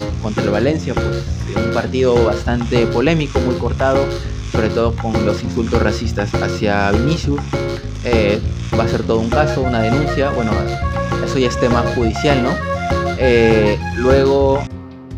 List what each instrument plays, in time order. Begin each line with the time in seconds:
0.08 fingered electric bass A#1, bombo low, high conga, long guiro
0.37 fingered electric bass F2, clean electric guitar F4 A#4 C#5, bombo rim, high conga, short guiro
0.53 short guiro
0.67 fingered electric bass F2, high conga, long guiro
0.96 fingered electric bass C#2, clean electric guitar F4 A#4 C#5, bombo low, bombo rim, high conga, short guiro
1.12 short guiro
1.27 fingered electric bass A#1, bombo low, high conga, long guiro
1.56 fingered electric bass F2, clean electric guitar F4 A#4 C#5, bombo rim, high conga, short guiro
1.72 short guiro
1.86 fingered electric bass F2, high conga, long guiro
2.16 fingered electric bass C#2, clean electric guitar F4 A#4 C5, bombo low, bombo rim, high conga, short guiro
2.31 short guiro
2.46 fingered electric bass C#2, bombo low, high conga, long guiro
2.61 bombo rim
2.75 fingered electric bass G#1, clean electric guitar F4 G#4 C#5, bombo rim, high conga, short guiro
2.91 short guiro
3.05 fingered electric bass G#1, high conga, long guiro
3.35 fingered electric bass F2, clean electric guitar F4 G#4 C5, bombo low, bombo rim, high conga, short guiro
3.50 short guiro
3.65 fingered electric bass C#2, bombo low, high conga, long guiro
3.80 bombo rim
3.94 fingered electric bass G#1, clean electric guitar F4 G#4 C#5, bombo rim, high conga, short guiro
4.10 short guiro
4.25 fingered electric bass G#1, high conga, long guiro
4.54 fingered electric bass F2, clean electric guitar F4 G#4 C#5, bombo low, bombo rim, high conga, short guiro
4.69 short guiro
4.84 fingered electric bass A#1, bombo low, high conga, long guiro
5.00 bombo rim
5.14 fingered electric bass F2, clean electric guitar F4 A#4 C#5, bombo rim, high conga, short guiro
5.29 short guiro
5.44 fingered electric bass F2, high conga, long guiro
5.74 fingered electric bass C#2, clean electric guitar F4 A#4 C#5, bombo low, bombo rim, high conga, short guiro
5.89 short guiro
6.03 fingered electric bass A#1, bombo low, high conga, long guiro
6.19 bombo rim
6.33 fingered electric bass F2, clean electric guitar F4 A#4 C#5, bombo rim, high conga, short guiro
6.48 short guiro
6.63 fingered electric bass F2, high conga, long guiro
6.93 fingered electric bass C#2, clean electric guitar F4 A#4 C5, bombo low, bombo rim, high conga, short guiro
7.08 short guiro
7.23 fingered electric bass C#2, bombo low, high conga, long guiro
7.38 bombo rim
7.53 fingered electric bass G#1, clean electric guitar F4 G#4 C#5, bombo rim, high conga, short guiro
7.68 short guiro
7.83 fingered electric bass G#1, high conga, long guiro
8.13 fingered electric bass F2, clean electric guitar F4 G#4 C#5, bombo low, bombo rim, high conga, short guiro
8.29 short guiro
8.43 fingered electric bass A#1, bombo low, high conga, long guiro
8.72 fingered electric bass F2, clean electric guitar F4 A#4 C#5, bombo rim, high conga, short guiro
8.88 short guiro
9.02 fingered electric bass F2, high conga, long guiro
9.32 fingered electric bass C#2, clean electric guitar F4 A#4 D#5, bombo low, bombo rim, high conga, short guiro
9.47 accordion G#5, short guiro
9.62 fingered electric bass A#1, accordion F5, bombo low, high conga, long guiro
9.78 accordion F5
9.91 clean electric guitar F4 A#4 C#5, bombo rim, high conga, short guiro
10.06 accordion D#5, short guiro
10.22 fingered electric bass C#2, accordion C#5, high conga, long guiro
10.38 accordion F5
10.51 fingered electric bass C#2, clean electric guitar F4 A#4 C#5, accordion D#5, bombo low, bombo rim, high conga, short guiro
10.66 accordion F5, short guiro
10.81 fingered electric bass A#1, accordion C#5, bombo low, high conga, long guiro
10.96 bombo rim
11.11 clean electric guitar F4 A#4 C5, bombo rim, high conga, short guiro
11.26 accordion C#5, short guiro
11.41 fingered electric bass C#2, accordion C#5, high conga, long guiro
11.71 fingered electric bass C2, clean electric guitar F4 A#4 D#5, bombo low, bombo rim, high conga, short guiro
11.85 accordion G#5, short guiro
12.00 fingered electric bass C#2, accordion F5, bombo low, high conga, long guiro
12.15 accordion F5, bombo rim
12.30 clean electric guitar F4 G#4 C#5, bombo rim, high conga, short guiro
12.45 accordion D#5, short guiro
12.60 fingered electric bass F2, accordion C#5, high conga, long guiro
12.76 accordion F5
12.90 fingered electric bass F2, clean electric guitar F4 G#4 C#5, accordion C#5, bombo low, bombo rim, high conga, short guiro
13.06 accordion F5, short guiro
13.21 fingered electric bass C#2, accordion G#5, bombo low, high conga, long guiro
13.51 clean electric guitar F4 G#4 C5, bombo rim, high conga, short guiro
13.65 accordion A#5, short guiro
13.80 fingered electric bass F2, accordion G#5, high conga, long guiro
14.09 fingered electric bass F2, clean electric guitar F4 G#4 C#5, bombo low, bombo rim, high conga, short guiro
14.25 short guiro
14.40 fingered electric bass A#1, bombo low, high conga, long guiro
14.55 accordion F5, bombo rim